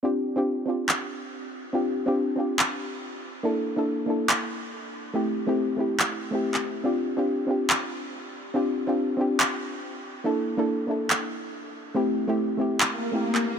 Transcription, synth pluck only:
X:1
M:4/4
L:1/16
Q:"Swing 16ths" 1/4=141
K:Cmix
V:1 name="Synth pluck"
[CDFG]3 [CDFG]3 [CDFG]8- [CDFG]2 | [CDFG]3 [CDFG]3 [CDFG]8- [CDFG]2 | [B,DEA]3 [B,DEA]3 [B,DEA]8- [B,DEA]2 | [A,CEG]3 [A,CEG]3 [A,CEG]4- [A,CEG] [A,CEG]4- [A,CEG] |
[CDFG]3 [CDFG]3 [CDFG]8- [CDFG]2 | [CDFG]3 [CDFG]3 [CDFG]8- [CDFG]2 | [B,DEA]3 [B,DEA]3 [B,DEA]8- [B,DEA]2 | [A,CEG]3 [A,CEG]3 [A,CEG]4- [A,CEG] [A,CEG]4- [A,CEG] |]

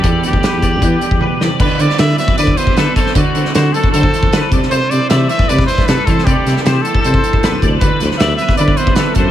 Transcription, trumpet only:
X:1
M:4/4
L:1/8
Q:1/4=154
K:Dmix
V:1 name="Trumpet"
G G6 z | B d e e d c B A | F2 F A A3 z | c d e e d c B A |
G2 G A A3 z | B z e e d c B A |]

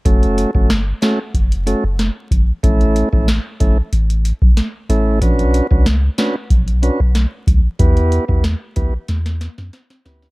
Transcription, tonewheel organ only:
X:1
M:4/4
L:1/16
Q:1/4=93
K:F#phr
V:1 name="Tonewheel organ"
[A,CFA]3 [A,CFA] z2 [A,CFA] z3 [A,CFA] z4 z | [A,CEA]3 [A,CEA] z2 [A,CEA] z6 z [A,CEA]2 | [CDFB]3 [CDFB] z2 [CDFB] z3 [CDFB] z4 z | [B,EGB]3 [B,EGB] z2 [B,EGB] z6 z [B,EGB]2 |]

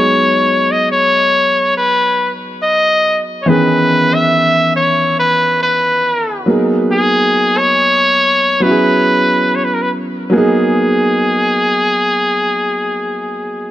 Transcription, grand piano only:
X:1
M:4/4
L:1/8
Q:"Swing 16ths" 1/4=70
K:G#m
V:1 name="Grand piano"
[F,G,B,DG]6- [F,G,B,DG] z | [D,E,B,CG]6- [D,E,B,CG] [F,A,B,DG]- | [F,A,B,DG]4 [F,B,CEFG]4 | [F,A,B,DG]8 |]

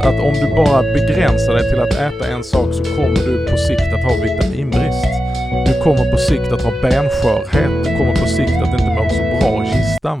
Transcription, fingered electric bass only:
X:1
M:4/4
L:1/16
Q:"Swing 16ths" 1/4=96
K:Emix
V:1 name="Fingered electric bass" clef=bass
A,,,3 A,,,3 A,,,2 A,,,6 z2 | E,,,3 E,,,3 E,,,2 E,,,6 B,,,2 | B,,,3 B,,,3 B,,,2 B,,,6 z2 | E,,,3 E,,,3 E,,,2 E,,,6 G,,,2 |]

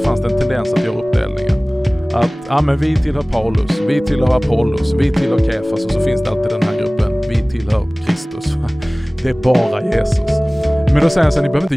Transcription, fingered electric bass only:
X:1
M:4/4
L:1/16
Q:"Swing 16ths" 1/4=82
K:E
V:1 name="Fingered electric bass" clef=bass
=G,,,3 z3 G,,,2 =C,,2 E,,2 z2 =D,,2 | E,,,3 z3 F,,,2 =D,,2 D,,2 z4 | =G,,,3 z3 G,,,2 =C,,2 E,,2 z2 =D,,2 | E,,,3 z3 F,,,2 =D,,2 D,,2 z4 |]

